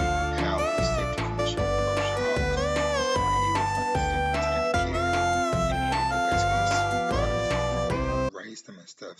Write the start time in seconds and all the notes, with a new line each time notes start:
Already playing: F5
0.00 D2 D3 F3 D4 F4 A4 C5
0.19 D4 F4 A4
0.26 D5
0.38 F3 D4 F4 A4, snare, closed hi-hat
0.58 D4 F4 A4 E5, closed hi-hat
0.78 B1 D3 F3 D4 F4 A4, kick, closed hi-hat
0.98 D4 F4 A4 D5
1.17 A1 F3 D4 F4 A4, snare, closed hi-hat
1.37 D4 F4 A4 D5
1.57 G1 G2 D3 G3 B3 D4 B4 D5, kick, closed hi-hat
1.78 G3 B3 D4 B4
1.97 G3 B3 D4 F4 A4 B4 D5, snare, closed hi-hat
2.17 G3 B3 D4 B4, closed hi-hat
2.22 G4 B4
2.36 D2 G2 D3 G3 B3 D4 B4, kick, closed hi-hat
2.56 G3 B3 D4 B4 D5
2.76 G3 B3 D4 B4, snare, closed hi-hat
2.96 G3 B3 D4 B4 C5
3.16 G1 G2 D3 G3 B3 D4 B4 B5, kick, closed hi-hat
3.36 G3 B3 D4 B4
3.55 G3 B3 D4 B4 A5, snare, closed hi-hat
3.75 G3 B3 D4 B4, closed hi-hat
3.95 D2 G2 D3 G3 B3 D4 B4 G5, kick, closed hi-hat
4.14 G3 B3 D4 B4
4.33 G3 B3 D4 B4 E5, snare, closed hi-hat
4.54 G3 B3 D4 B4
4.73 F1 F3 C4 F4 A4 B4 D5 F5, kick, closed hi-hat
4.93 C4 F4 A4 F5
5.00 A4 C5
5.13 F3 C4 F4 A4, snare, closed hi-hat
5.32 C4 F4 A4, closed hi-hat
5.45 E5
5.52 C2 F3 C4 F4 A4, kick, closed hi-hat
5.72 C4 F4 A4 G5
5.91 F3 C4 F4 A4 A5, snare, closed hi-hat
6.11 C4 F4 A4 F5
6.31 G1 G2 D3 F3 B3 F4 G4 A4 C5, kick, closed hi-hat
6.50 F3 B3 F4 G4
6.58 G4 B4 D5
6.70 F3 B3 F4 G4, snare, closed hi-hat
6.90 F3 B3 F4 G4, closed hi-hat
7.11 A1 G2 D3 F3 B3 F4 G4 D5, kick, closed hi-hat
7.30 F3 B3 F4 G4
7.50 B1 F3 B3 F4 G4, snare, closed hi-hat
7.70 F3 B3 F4 G4
7.90 C2 C3 G3 C4 E4 G4 C5 D5, kick, closed hi-hat
8.09 C4 E4 G4
8.18 E5